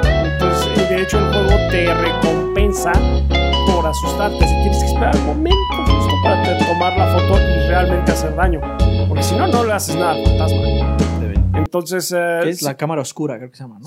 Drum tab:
HH |x---x---x---x---|x---x---x---x---|x---x---x---x---|x---x---x---x---|
SD |----o-------o---|---oo-------o---|---oo-------o---|----o-------o---|
BD |o-------o-----o-|o-------o-----o-|o-------o-----o-|o-------o-----o-|